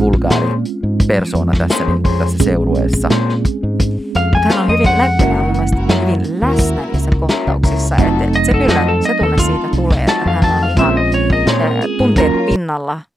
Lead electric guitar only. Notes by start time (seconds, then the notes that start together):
Already playing: F5
4.16 F5
4.35 G#5
4.51 F5
4.69 D#5
4.86 F#5
8.36 D#5
8.54 A4
8.71 D#5
8.88 A4
9.05 D#5
9.23 A4
9.39 F4
10.09 A5
10.27 F5
10.44 A5
10.63 F5
10.79 E5
10.97 D#5
11.14 C#5
11.33 D#5
11.49 C#5
11.67 A#4
11.84 G#4
12.18 A#4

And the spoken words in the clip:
vulgaari persoona mm. tässä, niin kuin tässä seurueessa. Mutta hän on hyvin näyttelijänä mun mielestä hyvin läsnä niissä kohtauksissa. Että et se kyllä, se tunne siitä tulee, että hän on ihan ä, tunteet pinnalla